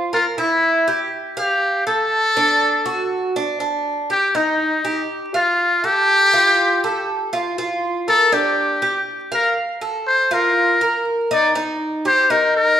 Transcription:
Already playing: F4
0.13 F4 A#4
0.38 E4
0.88 G4
1.37 G4 F5
1.87 A4
2.37 D4
2.86 F#4
3.36 D4
3.60 D4
4.10 G4
4.35 D#4
4.85 G4
5.34 F4 F5
5.84 G4 A4
6.33 F4
6.84 A4
7.33 F4
7.58 F4
8.08 A4 A#4
8.32 D4 G4
8.82 G4
9.32 A#4 F5
9.81 A4
10.07 C5
10.31 F4 A#4
10.81 A#4
11.31 D#4 D5
11.55 D#4
12.05 G4 C5
12.30 D#4 A#4
12.56 A#4

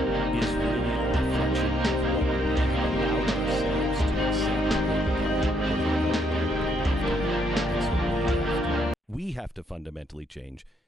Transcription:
Already playing: C3 G3 A#3 D#4 G4 C5 G5 A#5
0.07 G1 G3
0.25 D#4
0.42 G3, snare, closed hi-hat
0.60 A#3
0.78 A#1 G3
0.96 A#3
1.14 C2 C3 G3 A#3 D#4 G4, kick, closed hi-hat
1.32 A#3
1.49 G3 A#3 D#4 G4
1.67 D#4
1.85 G3, snare, closed hi-hat
2.03 A#3
2.21 C2 G3, kick
2.38 A#3
2.55 C3 G3 A#3, kick, closed hi-hat
2.60 D#4 G4
2.74 A#3
2.92 G1 G3
3.10 D#4
3.28 G3, snare, closed hi-hat
3.46 A#3
3.64 G1 G3
3.82 A#3
3.99 G#1 G#2 G#3 C4 D#4 G4 D#5, kick, closed hi-hat
4.17 C4
4.35 G3 C4 D#4 G4
4.52 D#4
4.71 D#3, snare, closed hi-hat
4.88 C4
5.06 G#1 G3, kick
5.23 C4
5.41 G#2 G#3 C4, kick, closed hi-hat
5.46 D#4 G4
5.59 C4
5.77 D#2 G3
5.95 D#4
6.12 D#3, snare, closed hi-hat
6.31 C4
6.48 F1 G3
6.67 C4
6.85 G1 G2 D3 F3 A#3 D4 F4 G4 D5 A#5, kick, closed hi-hat
7.03 A#3
7.20 F3 A#3 D4 G4
7.39 D4
7.56 D3, snare, closed hi-hat
7.74 A#3
7.92 G1 F3, kick
8.10 A#3
8.26 G2 F3 A#3, kick, closed hi-hat
8.32 D4 G4
8.46 A#3
8.64 D2 F3
8.81 D4

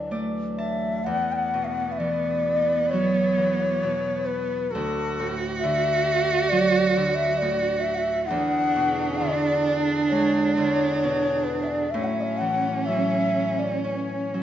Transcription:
Already playing: D2 D3 E3 F#3 D4
0.11 A3 D5
0.58 E5 A5
1.05 E2 B3 F#5
1.32 F#5 G5
1.54 B2
1.65 E5 F#5
1.92 E5
1.98 E3 D5
2.90 F#3 C#5
3.38 E3
3.83 B2
4.26 B4
4.71 D2 F#4 A4
5.20 A2
5.59 E5
5.64 D3
6.44 E5
6.49 F#3 D5
6.96 D3
7.15 E5
7.38 A2 D5
7.80 E5
7.95 E5 F#5
8.11 E5
8.25 E2 D3 D4 G#4 F#5
8.30 E2
8.76 B2
9.18 D3 D5
10.09 G#3 C#5
10.53 C#5 D5
10.57 D3
10.99 C#5
11.04 B2
11.44 B4
11.63 E5
11.68 D5
11.90 A2 F#3 C#4 E5
12.04 E5 F#5
12.21 D5 E5
12.38 E3 F#5
12.86 F#3 E5
13.59 D5
13.83 E3 C#4 C#5
14.34 F#3

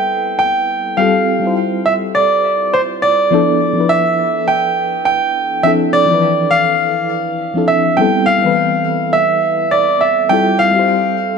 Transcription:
Already playing: G3 B3 C4 E4 A4 B4 G5
0.39 G5
0.97 G3 C4 F4 G4 A4 F5
1.40 G3 C4 E4
1.45 F4 C5
1.86 E5
2.15 D5
2.74 C5
3.02 D5
3.31 F3 B3 D4 E4 A4
3.73 F3 B3 D4
3.79 E4 B4
3.89 E5
4.48 G5
5.05 G5
5.63 F3 C4 D4 E4 A4 E5
5.93 D5
6.06 F3 C4 D4
6.11 E3 B4
6.51 F5
7.54 F3 C4 D4 E4 A4
7.68 E5
7.97 G3 B3 C4 E4 A4 G5
8.26 F5
8.39 G3 B3 C4
8.44 E3 B4
9.13 E5
9.71 D5
10.01 E5
10.29 G3 C4 E4 F4 A4 G5
10.59 F5
10.71 G3 C4 G4
10.77 F4 C5

